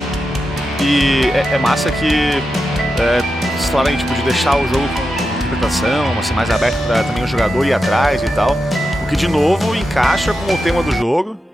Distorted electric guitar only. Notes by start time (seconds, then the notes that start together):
Already playing: D3 F#3 A3 D4 F#4
0.56 F#3 A3 D4 F#4
0.60 D3
0.78 D3 F#3 A3 D4 F#4
1.22 D3 F#3 A3 D4 F#4
2.30 D3 F#3 A3 D4 F#4
2.53 D3 F#3 A3 D4 F#4
2.96 E3 B3 E4 G4
4.08 E3 B3 E4 G4
4.30 E3 B3 E4 G4
4.74 E3 B3 E4 G4
5.85 B3 E4 G4
5.89 E3
6.06 E3 B3 E4
6.10 G4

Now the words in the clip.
E é, é massa que é, vocês falaram aí, tipo, de deixar o jogo com interpretação, assim, mais aberto para também o jogador ir atrás e tal. O que, de novo, encaixa com o tema do jogo,